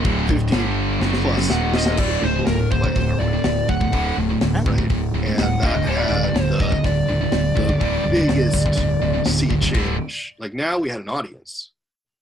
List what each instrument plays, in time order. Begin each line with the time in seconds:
0.04 picked electric bass D1, distorted electric guitar D2 A2 D3, kick, crash
0.29 picked electric bass D1, distorted electric guitar D2 A2, kick
0.52 picked electric bass G1, distorted electric guitar G2 D3 G3, snare, crash
1.01 picked electric bass F#1, distorted electric guitar F#2 C#3 F#3, snare
1.13 snare
1.37 snare
1.50 picked electric bass D#1, distorted electric guitar D#2 A#2 D#3, lead electric guitar F#5, snare
1.74 lead electric guitar D#5, snare
1.86 snare
1.97 picked electric bass D1, distorted electric guitar D2 A2 D3, lead electric guitar D5, kick, crash
2.23 picked electric bass D1, distorted electric guitar D2 A2, lead electric guitar C5
2.35 distorted electric guitar D2 A2
2.46 picked electric bass D1, distorted electric guitar D2 A2, lead electric guitar A#4, snare, open hi-hat
2.71 picked electric bass D1, distorted electric guitar D2 A2, lead electric guitar C5, kick
2.84 distorted electric guitar D2 A2, kick
2.95 picked electric bass D1, distorted electric guitar D2 A2, kick, open hi-hat
3.19 picked electric bass D1, distorted electric guitar D2 A2, lead electric guitar D5
3.33 distorted electric guitar D2 A2
3.44 picked electric bass D1, distorted electric guitar D2 A2, snare, open hi-hat
3.69 picked electric bass D1, distorted electric guitar D2 A2, lead electric guitar F#5, kick
3.80 distorted electric guitar D2 A2, kick
3.92 picked electric bass D1, distorted electric guitar D2 A2 D3, kick, open hi-hat
4.17 picked electric bass D1, distorted electric guitar D2 A2
4.29 distorted electric guitar D2 A2
4.41 picked electric bass D1, distorted electric guitar D2 A2, snare, open hi-hat
4.66 picked electric bass D1, distorted electric guitar D2 A2, kick
4.78 distorted electric guitar D2 A2, kick
4.90 picked electric bass D1, distorted electric guitar D2 A2, kick, open hi-hat
5.13 picked electric bass D1, distorted electric guitar D2 A2
5.26 distorted electric guitar D2 A2
5.38 picked electric bass D1, distorted electric guitar D2 A2, snare, open hi-hat
5.43 lead electric guitar F#5
5.62 picked electric bass D1, distorted electric guitar G2 D3 G3, lead electric guitar D#5, kick
5.74 distorted electric guitar G2 D3
5.86 picked electric bass D1, distorted electric guitar G2 D3 G3, lead electric guitar D5, open hi-hat
6.10 picked electric bass D1, distorted electric guitar G2 D3
6.23 distorted electric guitar G2 D3
6.34 picked electric bass D1, distorted electric guitar G2 D3, snare, open hi-hat
6.44 lead electric guitar C5
6.60 picked electric bass D1, distorted electric guitar G2 D3, lead electric guitar D#5, kick
6.72 distorted electric guitar G2 D3, kick
6.84 picked electric bass D1, distorted electric guitar G2 D3, lead electric guitar D5, kick, open hi-hat
7.08 picked electric bass D1, distorted electric guitar G2 D3
7.21 distorted electric guitar G2 D3
7.32 picked electric bass D1, distorted electric guitar G2 D3, snare, open hi-hat
7.55 picked electric bass D1, distorted electric guitar G2 D3, kick
7.69 distorted electric guitar G2 D3, kick
7.80 picked electric bass D1, distorted electric guitar G2 D3 G3, kick, open hi-hat
8.04 picked electric bass D1, distorted electric guitar G2 D3
8.16 distorted electric guitar G2 D3
8.28 picked electric bass D1, distorted electric guitar G2 D3, snare, open hi-hat
8.53 picked electric bass D1, distorted electric guitar G2 D3, kick
8.66 distorted electric guitar G2 D3, kick
8.77 picked electric bass D1, distorted electric guitar G2 D3, kick, open hi-hat
9.01 picked electric bass D1, distorted electric guitar G2 D3
9.13 distorted electric guitar G2 D3
9.25 picked electric bass D1, distorted electric guitar G2 D3, snare, open hi-hat
9.50 picked electric bass D1, distorted electric guitar G2 D3, kick
9.62 distorted electric guitar G2 D3, kick
9.74 picked electric bass D1, distorted electric guitar D2 A2 D3, kick, crash